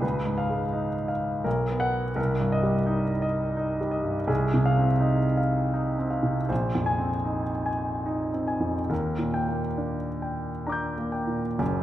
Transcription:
0.01 C#2 B4
0.26 G#2
0.38 F5
0.50 G#3
0.73 D#4
1.08 F5
1.44 B1 A#4
1.69 B3
1.80 F#5
2.16 C2 A#4
2.40 G2
2.52 D#5
2.63 G3
2.86 D#4
3.22 D#5
3.57 D#4
3.81 G3
3.91 D#5
4.04 G2
4.27 C2 G#4
4.54 C3
4.66 F5
4.77 C4
5.00 D#4
5.37 F5
5.74 D#4
5.99 C4
6.10 F5
6.23 C3
6.49 A#1 C5
6.75 F2
6.86 G#5
6.99 C4
7.25 D#4
7.66 G#5
8.06 D#4
8.34 C4
8.47 G#5
8.60 F2
8.89 D#2 A#4
9.19 A#2
9.34 G5
9.48 A#3
9.77 D4
10.22 G5
10.67 D4 A#5 D6
10.72 G6
10.98 A#3
11.12 G5
11.27 A#2
11.59 F#1 F#2

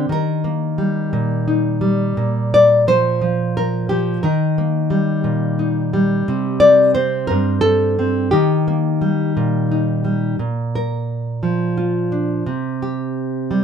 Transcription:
Already playing: G4 A#4
0.09 D#3 A#4
0.44 A#3
0.78 G3
1.13 A#2
1.48 D#4
1.81 G3
2.17 A#2
2.54 D5
2.87 F3 C5
3.21 F3
3.57 A#4
3.89 F3 G4
4.23 D#3 A#4
4.58 A#3
4.90 G3
5.24 A#2
5.59 D#4
5.93 G3
6.28 C3
6.60 D5
6.95 C4 C5
7.27 G2 A#4
7.61 A4
7.99 C4
8.31 D#3 G4
8.68 A#3
9.01 G3
9.37 A#2
9.71 D#4
10.04 G3
10.39 A#2
10.75 A#4
11.43 F3
11.77 F4
12.12 D4
12.46 C3
12.82 G4
13.51 G3

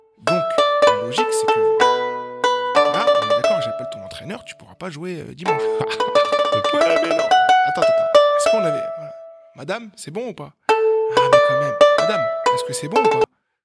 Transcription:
0.27 E5
0.58 D5
0.82 D5
0.87 B4
1.18 A4
1.48 A4
1.80 B2 B4
2.44 B4
2.75 D3 D5
2.85 D5
2.94 D5
3.00 D5
3.07 D5
3.15 D5
3.22 D5
3.30 D5
3.44 E5
5.46 A2 A4
6.00 B4
6.15 D5
6.25 D5
6.32 D5
6.39 D5
6.45 D5
6.52 D5
6.64 D5
6.81 E5
6.90 E5
6.96 E5
7.04 E5
7.11 E5
7.19 E5
7.31 F#5
7.49 F#5
7.82 E5
8.15 D5
8.46 E5
10.69 A4
11.17 B4
11.33 D5
11.81 D5
11.98 E5
12.46 B4
12.96 A4
13.04 A4
13.11 A4

